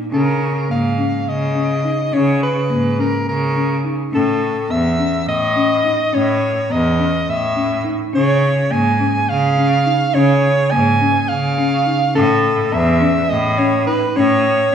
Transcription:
0.11 cello C#3, marimba C#4, soprano saxophone A#4
0.69 cello G#2, marimba A#3, soprano saxophone F5
0.98 marimba C#4
1.26 cello C#3, soprano saxophone D#5
1.55 marimba C#4
1.84 marimba D#4
2.12 cello C#3, marimba C#4, soprano saxophone C#5
2.43 soprano saxophone B4
2.70 cello G#2, marimba A#3
2.99 marimba C#4, soprano saxophone A#4
3.27 cello C#3, soprano saxophone A#4
3.56 marimba C#4
3.84 marimba D#4
4.13 cello A2, marimba C#4, soprano saxophone A4
4.70 cello E2, marimba B3, soprano saxophone E5
4.99 marimba C#4
5.27 cello A2, soprano saxophone D#5
5.56 marimba C#4
5.84 marimba D#4
6.13 cello A2, marimba C#4, soprano saxophone C#5
6.70 cello E2, marimba B3, soprano saxophone D#5
6.99 marimba C#4
7.28 cello A2, soprano saxophone E5
7.56 marimba C#4
7.85 marimba D#4
8.13 cello C#3, marimba C#4, soprano saxophone C#5
8.71 cello G#2, marimba A#3, soprano saxophone G#5
9.00 marimba C#4
9.29 cello C#3, soprano saxophone F5
9.57 marimba C#4
9.86 marimba D#4
10.14 cello C#3, marimba C#4, soprano saxophone C#5
10.71 cello G#2, marimba A#3, soprano saxophone G#5
11.01 marimba C#4
11.28 cello C#3, soprano saxophone F5
11.58 marimba C#4
11.86 marimba D#4
12.15 cello A2, marimba C#4, soprano saxophone A4
12.73 cello E2, marimba B3, soprano saxophone E5
13.01 marimba C#4
13.29 cello A2, soprano saxophone D#5
13.58 marimba C#4, soprano saxophone C#5
13.87 marimba D#4, soprano saxophone B4
14.16 cello A2, marimba C#4, soprano saxophone C#5

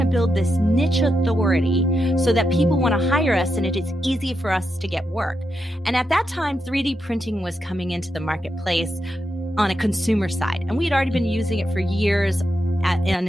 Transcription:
Already playing: synth drone F2 F3, ambient pad C4 F4 C5 F5
3.82 synth drone F2 F3

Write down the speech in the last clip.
to build this niche authority so that people mm-hmm. want to hire us and it is easy for us to get work? And at that time, 3D printing was coming into the marketplace on a consumer side. And we had already been mm-hmm. using it for years at, in